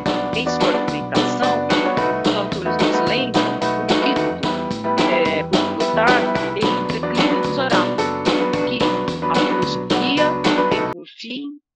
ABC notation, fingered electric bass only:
X:1
M:4/4
L:1/16
Q:1/4=110
K:Bm
V:1 name="Fingered electric bass" clef=bass
B,,,2 E,,3 z D,, B,,, B,,2 F,,,3 z B,,, =C,, | B,,,2 E,,3 z ^D,, B,,, B,,2 B,,,3 z D,, ^E,, | E,,2 A,,3 z G,, E,, G,,2 z E,, G,, z =C,,2 | B,,,2 E,,3 z D,, B,,, B,,2 F,,,3 z A,,, =C,, |
B,,,2 E,,3 z D,, B,,,3 C,,3 z B,,, =C,, |]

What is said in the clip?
Em sua argumentação, os autores nos lembram o dito é, por Plutarco em O Declínio dos Oráculos, que a filosofia tem por fim